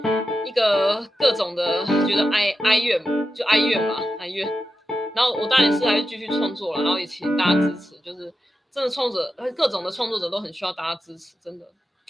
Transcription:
X:1
M:4/4
L:1/8
Q:1/4=129
K:D
V:1 name="Clean electric guitar"
[A,EA] [EA] z [EA] z [EA] z [EA] | [G,B,DA] [B,DA] z [B,A] z [B,DA] z [B,DA] | [A,EA] [EA] z [EA] z [EA] z [EA] | [G,DA] [B,DA] z [B,DA] z [B,DA] z [B,D] |
[F,A,D] z6 z |]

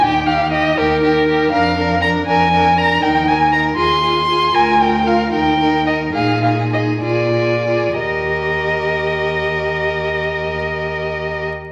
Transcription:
X:1
M:6/8
L:1/8
Q:3/8=75
K:Eb
V:1 name="Violin"
g f e B3 | f2 b a2 b | g a b c'3 | a g f g2 e |
f f e d3 | e6- | e6 |]
V:2 name="Violin"
G G G G G G | B B B B B B | B B B A A A | B B B B B B |
A A A A A A | B6- | B6 |]
V:3 name="Viola"
E E E E E E | D D D D D D | E E E F F F | F F F E E E |
E E E F F F | G6- | G6 |]
V:4 name="Cello" clef=bass
E,,3 E,,3 | F,,3 F,,3 | E,,3 E,,3 | D,,3 E,,3 |
B,,3 B,,3 | E,,6- | E,,6 |]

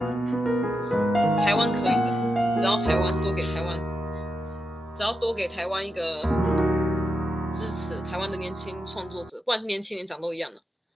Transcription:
X:1
M:3/4
L:1/16
Q:1/4=58
K:Ebm
V:1 name="Grand piano"
z2 B2 c f a2 g2 f2 | e8- e2 z2 | [E,,B,,G,B,EG]12 |]
V:2 name="Grand piano"
(3C,2 C2 [CA]2 (3A,,2 E,2 [CA]2 (3B,,2 B,2 [B,A]2 | [E,,E,B,G]12 | z12 |]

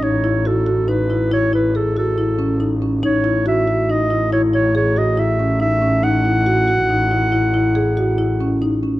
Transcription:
X:1
M:7/4
L:1/8
Q:1/4=140
K:Alyd
V:1 name="Clarinet"
c2 A2 B2 c B A A4 z | c2 e2 d2 c c c d e2 e2 | f12 z2 |]
V:2 name="Marimba"
D E F F D E E E G F E C D C | D E F F D E E E G F E C D C | D E F F D E E E G F E C D C |]
V:3 name="Double bass" clef=bass
A,,,12- A,,,2 | A,,,12- A,,,2- | A,,,12- A,,,2 |]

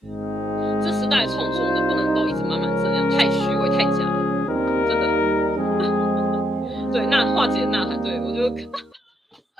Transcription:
X:1
M:6/8
L:1/16
Q:3/8=54
K:Ab
V:1 name="Trumpet"
E6 c6 | B6 A6 | B6 A4 z2 | E8- E2 z2 |]
V:2 name="Flugelhorn"
C6 E2 F2 E2 | D6 D6 | E6 C6 | C6 B,4 z2 |]
V:3 name="Trombone"
z6 E6 | D12 | C2 B,2 G,2 A,6 | C8- C z3 |]
V:4 name="French horn" clef=bass
A,6 G,6 | F,6 F,6 | G,6 A,6 | A,6 G,4 z2 |]
V:5 name="Tuba" clef=bass
A,,,6 C,,6 | D,,12 | E,,6 F,,6 | E,,8- E,,2 z2 |]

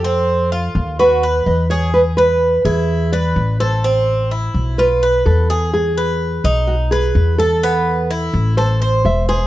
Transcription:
X:1
M:4/4
L:1/8
Q:1/4=127
K:Ephr
V:1 name="Nylon-string guitar"
A4 B2 ^d ^c | B B2 ^G2 d2 c- | c4 B2 A2 | ^G4 ^F G2 A- |
A4 c2 e c |]
V:2 name="Cuban tres"
C2 F2 ^F B2 ^G- | ^G B2 E2 B2 A | C2 E2 F B2 ^G- | ^G B2 ^D2 B2 A |
B,2 E2 A c2 ^G |]
V:3 name="Upright bass" clef=bass
F,,3 ^D,,3 E,,2- | E,,3 E,,3 A,,,2- | A,,,3 B,,,3 E,,2- | E,,3 B,,,3 E,,2- |
E,,3 A,,,3 E,,,2 |]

